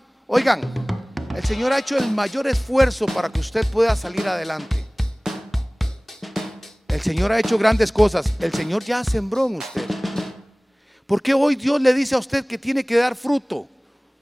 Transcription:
0.36 snare medium
0.63 high tom medium
0.76 high tom medium
0.89 mid tom medium
1.17 floor tom medium
1.30 floor tom medium
1.44 kick medium
1.44 crash medium
1.44 tambourine soft
1.71 closed hi-hat medium
1.71 tambourine soft
1.99 snare loud
1.99 clap medium
1.99 closed hi-hat medium
1.99 tambourine medium
2.26 closed hi-hat medium
2.26 tambourine soft
2.53 kick medium
2.53 closed hi-hat medium
2.53 tambourine soft
2.80 kick medium
2.80 closed hi-hat medium
2.80 tambourine soft
3.08 snare loud
3.08 clap medium
3.08 closed hi-hat loud
3.08 tambourine medium
3.35 kick medium
3.35 closed hi-hat medium
3.35 tambourine soft
3.62 kick medium
3.62 closed hi-hat medium
3.62 tambourine soft
3.89 kick medium
3.89 closed hi-hat medium
3.89 tambourine soft
4.04 snare soft
4.17 snare loud
4.17 clap medium
4.17 closed hi-hat medium
4.17 tambourine medium
4.45 closed hi-hat medium
4.45 tambourine soft
4.58 snare soft
4.71 kick medium
4.71 closed hi-hat medium
4.71 tambourine soft
4.98 kick medium
4.98 closed hi-hat medium
4.98 tambourine soft
5.26 snare loud
5.26 clap loud
5.26 closed hi-hat loud
5.26 tambourine medium
5.54 kick medium
5.54 closed hi-hat medium
5.54 tambourine soft
5.81 kick medium
5.81 closed hi-hat medium
5.81 tambourine soft
6.08 closed hi-hat medium
6.08 tambourine soft
6.22 snare soft
6.36 snare loud
6.36 clap medium
6.36 closed hi-hat medium
6.36 tambourine medium
6.63 closed hi-hat medium
6.63 tambourine soft
6.90 kick medium
6.90 closed hi-hat medium
6.90 tambourine soft
7.17 kick medium
7.17 closed hi-hat medium
7.17 tambourine soft
7.45 snare loud
7.45 clap medium
7.45 closed hi-hat loud
7.45 tambourine loud
7.72 kick loud
7.72 closed hi-hat medium
7.72 tambourine soft
7.98 kick loud
7.98 closed hi-hat medium
7.98 tambourine soft
8.26 kick medium
8.26 closed hi-hat medium
8.26 tambourine medium
8.40 snare soft
8.53 snare loud
8.53 clap medium
8.53 closed hi-hat medium
8.53 tambourine medium
8.81 closed hi-hat medium
8.81 tambourine soft
9.07 kick medium
9.07 tambourine soft
9.35 tambourine medium
9.61 clap medium
9.61 tambourine medium
9.77 snare medium
9.88 snare medium
9.88 tambourine soft
10.04 snare medium
10.16 snare medium
10.16 tambourine medium

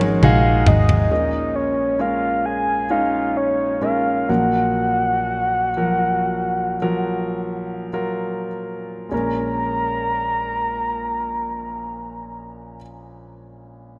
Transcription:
0.00 0.18 G#1 loud
0.00 0.23 G#3 medium
0.00 0.23 D#4 medium
0.00 0.24 F#4 medium
0.00 0.23 G#4 medium
0.00 0.21 A#4 medium
0.00 0.22 C#5 loud
0.00 1.13 C#5 medium
0.00 high tom medium
0.22 0.63 A#1 loud
0.22 1.06 G#3 medium
0.22 1.06 D#4 medium
0.22 1.07 F#4 medium
0.22 1.07 G#4 loud
0.22 0.69 F5 medium
0.22 mid tom medium
0.66 1.08 G#1 medium
0.66 1.11 D#5 loud
0.66 floor tom loud
0.89 floor tom loud
1.11 4.26 A#1 soft
1.11 4.26 A#2 medium
1.11 1.95 G#3 medium
1.11 1.95 C#4 medium
1.11 1.95 A#4 medium
1.11 1.57 D#5 medium
1.56 2.02 C#5 medium
1.99 2.85 G#3 medium
1.99 2.85 C#4 medium
1.99 2.85 A#4 medium
1.99 2.47 F5 medium
2.46 2.92 G#5 loud
2.90 3.77 G#3 medium
2.90 3.78 C#4 medium
2.90 3.78 D#4 medium
2.90 3.38 F5 medium
3.37 3.84 C#5 medium
3.81 4.29 G#3 medium
3.81 4.29 C#4 medium
3.81 4.28 A#4 medium
3.81 4.31 F5 medium
4.29 8.48 A#1 soft
4.29 8.47 A#2 soft
4.29 5.69 F3 medium
4.29 5.69 F#3 medium
4.29 5.70 A#4 medium
4.29 7.93 F#5 loud
5.77 6.76 F3 medium
5.77 6.76 F#3 medium
5.77 6.77 A#4 medium
6.82 7.87 F3 medium
6.82 7.87 F#3 medium
6.82 7.87 A#4 medium
7.93 9.06 F#3 medium
7.93 9.06 F4 soft
7.93 9.06 A#4 medium
9.09 12.78 A#1 medium
9.09 12.75 G#3 soft
9.09 12.77 C#4 soft
9.13 12.80 A#4 medium
9.13 12.79 A#5 medium

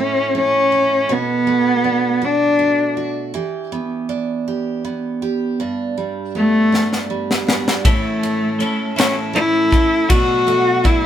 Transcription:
0.00 1.09 A2 medium
0.00 0.34 A3 medium
0.00 0.36 C#4 medium
0.00 1.17 C#4 medium
0.00 0.71 E4 medium
0.35 1.47 A3 medium
0.35 1.13 C#4 loud
0.72 1.09 E4 medium
1.09 3.35 B2 medium
1.09 2.26 B3 loud
1.09 2.20 F#4 medium
1.47 2.58 A3 medium
1.84 4.09 D4 medium
2.22 3.08 D4 loud
2.22 2.96 F#4 medium
2.59 3.42 A3 medium
2.97 3.34 F#4 medium
3.34 5.59 E3 medium
3.34 4.47 G4 medium
3.72 4.84 B3 medium
4.09 5.61 D4 medium
4.48 5.22 G4 medium
4.85 5.97 B3 medium
5.22 5.60 G4 medium
5.60 7.85 G2 medium
5.60 6.71 D4 medium
5.98 7.09 G3 medium
6.35 7.07 A3 loud
6.35 7.92 B3 medium
6.72 7.45 D4 medium
6.72 snare medium
6.93 snare medium
7.10 7.92 G3 medium
7.31 snare medium
7.47 7.65 B3 medium
7.47 7.84 D4 medium
7.47 snare medium
7.68 snare medium
7.85 8.60 A2 medium
7.85 10.09 A2 medium
7.85 8.60 E3 medium
7.85 8.59 A3 medium
7.85 8.94 A3 medium
7.85 8.60 C#4 medium
7.85 8.60 E4 medium
7.85 8.95 E4 medium
7.85 8.62 A4 medium
7.85 kick loud
7.85 ride medium
8.23 9.33 A3 medium
8.23 ride soft
8.59 8.97 A3 medium
8.59 10.17 C#4 medium
8.59 8.97 C#4 medium
8.59 8.96 E4 medium
8.59 8.95 A4 medium
8.59 ride soft
8.96 9.73 A2 medium
8.96 9.73 E3 medium
8.96 9.73 A3 medium
8.96 9.15 C#4 medium
8.96 9.72 C#4 medium
8.96 9.69 E4 medium
8.96 9.71 E4 medium
8.96 9.71 A4 medium
8.96 snare loud
8.96 ride medium
9.33 10.46 A3 medium
9.33 10.11 E4 loud
9.33 ride soft
9.71 10.09 A3 soft
9.71 10.09 C#4 soft
9.71 10.09 E4 medium
9.71 10.10 E4 medium
9.71 10.09 A4 medium
9.71 kick medium
9.71 ride soft
10.08 10.84 B2 medium
10.08 11.05 B2 medium
10.08 10.82 F#3 medium
10.08 10.84 A3 medium
10.08 10.85 D4 medium
10.08 10.86 F#4 loud
10.08 11.05 F#4 medium
10.08 10.85 F#4 medium
10.08 kick loud
10.08 ride medium
10.47 11.05 A3 medium
10.47 ride soft
10.84 11.05 F#3 medium
10.84 11.05 A3 medium
10.84 11.05 D4 medium
10.84 11.05 E4 loud
10.84 11.05 F#4 medium
10.84 kick medium
10.84 ride soft

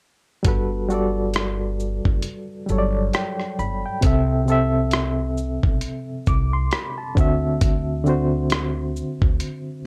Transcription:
0.43 2.01 G1 loud
0.43 0.83 G3 medium
0.43 0.84 F#4 medium
0.43 0.85 A4 medium
0.43 kick loud
0.43 closed hi-hat medium
0.48 0.86 B4 medium
0.89 2.43 G3 medium
0.89 2.44 F#4 medium
0.89 2.45 A4 medium
0.89 shaker soft
0.94 2.46 D5 medium
1.33 cross-stick loud
1.33 closed hi-hat medium
1.80 shaker soft
2.05 2.22 F#1 medium
2.05 kick medium
2.22 closed hi-hat medium
2.66 3.09 G1 medium
2.66 3.85 F#3 medium
2.66 3.84 G3 medium
2.66 3.86 A4 medium
2.66 shaker soft
2.72 2.78 C#5 medium
2.78 3.90 D5 medium
3.13 3.57 G5 medium
3.13 cross-stick loud
3.13 closed hi-hat soft
3.40 cross-stick soft
3.59 3.82 G1 medium
3.59 3.83 B5 medium
3.59 shaker soft
3.86 4.28 G5 medium
4.01 5.59 C2 loud
4.01 4.41 C3 medium
4.01 4.42 C4 medium
4.01 4.43 A4 medium
4.01 kick loud
4.01 closed hi-hat medium
4.07 4.44 E5 medium
4.46 6.01 C3 medium
4.46 6.02 C4 medium
4.46 shaker soft
4.50 6.03 A4 medium
4.50 6.04 E5 medium
4.91 cross-stick loud
4.91 closed hi-hat medium
5.38 shaker soft
5.63 5.81 B1 medium
5.63 kick medium
5.81 closed hi-hat medium
6.27 6.67 C2 medium
6.27 6.52 D6 medium
6.27 kick loud
6.27 shaker soft
6.53 6.71 C6 medium
6.71 6.97 B5 medium
6.71 cross-stick loud
6.71 closed hi-hat soft
6.98 7.40 A5 medium
7.15 9.00 D2 loud
7.15 7.94 D3 medium
7.15 7.95 C4 medium
7.15 7.95 F#4 medium
7.15 kick loud
7.15 shaker soft
7.20 7.96 E5 medium
7.61 kick loud
7.61 closed hi-hat medium
8.04 9.59 D3 medium
8.04 9.60 C4 medium
8.04 9.61 F#4 medium
8.04 shaker soft
8.09 9.62 C5 medium
8.50 cross-stick loud
8.50 closed hi-hat medium
8.96 shaker soft
9.22 9.39 D2 medium
9.22 kick medium
9.40 closed hi-hat medium

